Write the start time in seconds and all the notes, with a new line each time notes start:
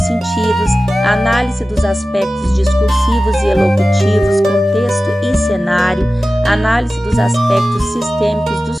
Already playing: D#5
0.00 F2 F5
0.21 F5 A#5
0.44 A#4
0.66 B1 G#5
0.88 D5 G5
1.33 B4
1.77 D2 D5
2.22 B4
2.44 C2
2.66 D5
2.88 D4 C6
3.12 A#5
3.33 C5 G#5
3.39 G5
3.44 G#5
3.55 G2 G5
3.77 D5 F5
4.00 G4 D#5
4.22 G2
4.45 D5
4.89 B4
5.33 D2 D5
5.78 B4
6.00 A#1
6.23 D#5
6.45 D#4
6.90 A#4
7.12 A#2 A#5
7.34 D#5 D6
7.57 G#4
7.79 D#2 C6
8.02 D#5 A#5
8.46 A#4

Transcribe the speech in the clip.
sentidos, a análise dos aspectos discursivos e elocutivos, contexto e cenário, análise dos aspectos sistêmicos dos